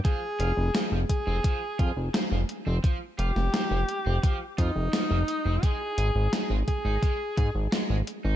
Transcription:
<<
  \new Staff \with { instrumentName = "Alto saxophone" } { \time 4/4 \key f \minor \tempo 4 = 86 aes'4. aes'4. r4 | r8 g'2 ees'4. | aes'4. aes'4. r4 | }
  \new Staff \with { instrumentName = "Overdriven electric guitar" } { \clef bass \time 4/4 \key f \minor f16 r16 f'16 r16 f16 f16 r16 c'16 f16 r16 f'16 r16 f16 f16 r16 c'16 | f16 r16 f'16 r16 f16 f16 r16 c'16 f16 r16 f'16 r16 f16 f16 r16 c'16 | aes16 r16 aes'16 r16 aes16 aes16 r16 ees'16 aes16 r16 aes'16 r16 aes16 aes16 r16 ees'16 | }
  \new Staff \with { instrumentName = "Analog synth bass" } { \clef bass \time 4/4 \key f \minor r8 f,,16 f,,16 r16 f,,16 r16 f,,16 r8 f,16 f,,16 r16 f,,16 r16 f,,16 | r8 f,,16 f,,16 r16 f,,16 r16 f,,16 r8 f,16 f,,16 r16 f,,16 r16 f,,16 | r8 aes,,16 aes,,16 r16 aes,,16 r16 aes,,16 r8 aes,16 aes,,16 r16 aes,,16 r16 aes,,16 | }
  \new DrumStaff \with { instrumentName = "Drums" } \drummode { \time 4/4 <hh bd>8 hh8 <hh sn>8 <hh bd>8 <hh bd>8 <hh bd>8 <hh sn>8 hh8 | <hh bd>8 hh16 sn16 <hh sn>8 hh8 <hh bd>8 <hh bd>8 <hh sn>8 hh8 | <hh bd>8 hh8 <hh sn>8 <hh bd>8 <hh bd>8 <hh bd>8 <hh sn>8 hh8 | }
>>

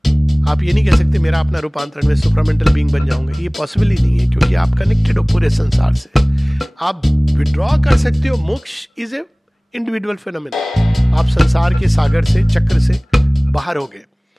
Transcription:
<<
  \new Staff \with { instrumentName = "Fingered electric bass" } { \clef bass \time 4/4 \key a \major \tempo 4 = 69 d,8. cis,16 d,8. r8 cis,16 a,,8 d,4 | r16 a,,16 b,,8 b,,8 a,,8 a,,8 b,,16 r16 cis,8 r8 | d,8. cis,16 d,8. r2 r16 | r16 a,,16 b,,8 b,,8 a,,8 a,,8 b,,16 r16 cis,8 r8 | }
  \new DrumStaff \with { instrumentName = "Drums" } \drummode { \time 4/4 hh16 hh16 hh16 hh16 <hh bd ss>16 hh16 hh16 hh16 hh16 hh16 hh16 hh16 <hh bd ss>16 hh16 <hh ss>16 hh16 | hh16 hh16 hh16 hh16 <hh bd ss>16 hh16 hho16 hh16 hh16 hh16 hh16 hh16 <hh bd ss>16 hh16 <hh ss>16 hh16 | hh16 hh16 hh16 hh16 <hh bd ss>16 hh16 hh16 hh16 r4 r4 | cymc16 hh16 hh16 hh16 <hh bd ss>16 hh16 hho16 hh16 hh16 hh16 hh16 hh16 <hh bd ss>16 hh16 hh16 hh16 | }
>>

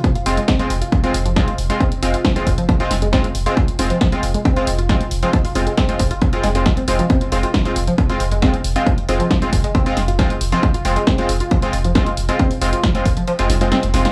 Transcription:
<<
  \new Staff \with { instrumentName = "Supersaw synth" } { \time 4/4 \key f \minor \tempo 4 = 136 r8 <aes c' f'>16 r8 <aes c' f'>16 r8. <aes c' f'>16 r8 <aes c' f'>16 r8 <aes c' f'>16 | r8 <aes c' f'>16 r8 <aes c' f'>16 r8. <aes c' f'>16 r8 <aes c' f'>16 r8 <aes c' f'>16 | r8 <aes c' f'>16 r8 <aes c' f'>16 r8. <aes c' f'>16 r8 <aes c' f'>16 r8 <aes c' f'>16 | r8 <aes c' f'>16 r8 <aes c' f'>16 r8. <aes c' f'>16 r16 <aes c' f'>16 r8 <aes c' f'>16 r16 |
r8 <aes c' f'>16 r8 <aes c' f'>16 r8. <aes c' f'>16 r8 <aes c' f'>16 r8 <aes c' f'>16 | r8 <aes c' f'>16 r8 <aes c' f'>16 r8. <aes c' f'>16 r8 <aes c' f'>16 r8 <aes c' f'>16 | r8 <aes c' f'>16 r8 <aes c' f'>16 r8. <aes c' f'>16 r8 <aes c' f'>16 r8 <aes c' f'>16 | r8 <aes c' f'>16 r8 <aes c' f'>16 r8. <aes c' f'>16 r16 <aes c' f'>16 r8 <aes c' f'>16 r16 | }
  \new Staff \with { instrumentName = "Synth arpeggio sound" } { \clef bass \time 4/4 \key f \minor f16 f'16 r16 aes16 c'16 r8 f'16 f16 r8 f16 f16 f'16 r16 aes16 | c'16 r8 f'16 f16 r8 f16 f16 f'16 r16 aes16 c'16 r8 f'16 | f16 r8 f16 f16 f'16 r16 aes16 c'16 r8 f'16 f16 r8 f16 | f16 f'16 r16 aes16 c'16 r8 f'16 f16 r16 aes16 aes16 f16 c'16 r16 f16 |
c'16 r8 f'16 f16 r8 f16 f16 f'16 r16 aes16 c'16 r8 f'16 | f16 r8 f16 f16 f'16 r16 aes16 c'16 r8 f'16 f16 r8 f16 | f16 f'16 r16 aes16 c'16 r8 f'16 f16 r8 f16 f16 f'16 r16 aes16 | c'16 r8 f'16 f16 r8 f16 f16 f'16 r16 aes16 c'16 r8 f'16 | }
  \new Staff \with { instrumentName = "Sub bass" } { \clef bass \time 4/4 \key f \minor r16 f,,16 f,,16 r8 f,,16 f,,16 r8 f,,16 f,,16 f,,16 r16 f,,16 f,,16 r16 | r16 f,,16 f,,16 r8 f,,16 f,,16 r8 f,,16 f,,16 f,,16 r16 f,,16 f,,16 r16 | r16 f,,16 f,,16 r8 f,,16 f,,16 r8 f,,16 f,,16 f,,16 r16 f,,16 f,,16 r16 | r16 f,,16 f,,16 r8 f,,16 f,,16 r8 f,,16 f,,16 f,,16 r16 f,,16 f,,16 r16 |
r16 f,,16 f,,16 r8 f,,16 f,,16 r8 f,,16 f,,16 f,,16 r16 f,,16 f,,16 r16 | r16 f,,16 f,,16 r8 f,,16 f,,16 r8 f,,16 f,,16 f,,16 r16 f,,16 f,,16 r16 | r16 f,,16 f,,16 r8 f,,16 f,,16 r8 f,,16 f,,16 f,,16 r16 f,,16 f,,16 r16 | r16 f,,16 f,,16 r8 f,,16 f,,16 r8 f,,16 f,,16 f,,16 r16 f,,16 f,,16 r16 | }
  \new DrumStaff \with { instrumentName = "Drums" } \drummode { \time 4/4 <hh bd>16 hh16 hho16 hh16 <hh bd sn>16 hh16 hho16 hh16 <hh bd>16 hh16 hho16 hh16 <hh bd sn>16 hh16 hho16 hh16 | <hh bd>16 hh16 hho16 hh16 <hh bd sn>16 hh16 <hho bd>16 hh16 <hh bd>16 hh16 <hho sn>16 hh16 <hh bd sn>16 hh16 hho16 hh16 | <hh bd>16 hh16 hho16 hh16 <hh bd sn>16 hh16 hho16 hh16 <hh bd>16 hh16 hho16 hh16 <hh bd sn>16 hh16 hho16 hh16 | <hh bd>16 hho16 hho16 hh16 <hh bd sn>16 hh16 <hho bd>16 hh16 <hh bd>16 hh16 <hho sn>16 hh16 <hh bd sn>16 hh16 hho16 hh16 |
<hh bd>16 hh16 hho16 hh16 <hh bd sn>16 hh16 hho16 hh16 <hh bd>16 hh16 hho16 hh16 <hh bd sn>16 hh16 hho16 hh16 | <hh bd>16 hh16 hho16 hh16 <hh bd sn>16 hh16 <hho bd>16 hh16 <hh bd>16 hh16 <hho sn>16 hh16 <hh bd sn>16 hh16 hho16 hh16 | <hh bd>16 hh16 hho16 hh16 <hh bd sn>16 hh16 hho16 hh16 <hh bd>16 hh16 hho16 hh16 <hh bd sn>16 hh16 hho16 hh16 | <hh bd>16 hho16 hho16 hh16 <hh bd sn>16 hh16 <hho bd>16 hh16 hh16 hh16 <hho sn>16 hh16 <hh sn>16 hh16 <hho sn>16 <hh sn>16 | }
>>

